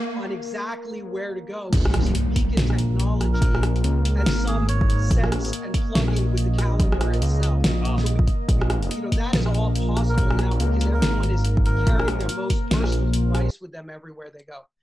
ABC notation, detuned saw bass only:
X:1
M:4/4
L:1/8
Q:"Swing 16ths" 1/4=142
K:Bbm
V:1 name="Detuned saw bass" clef=bass
z8 | B,,,2 z2 B,,,4- | B,,,2 D,,2 A,,,4 | B,,,2 z2 B,,,4- |
B,,,2 D,,2 B,,,3 z | B,,,2 z2 B,,,4- | B,,,2 D,,2 A,,,4 | B,,,2 z2 B,,,4 |]